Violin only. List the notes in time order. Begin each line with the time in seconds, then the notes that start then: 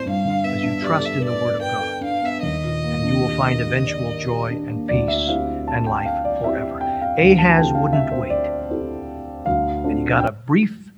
0.10 F5
0.44 E5
0.84 D5
1.05 E5
1.25 D5
1.62 G5
2.04 F5
2.25 E5
2.43 D#5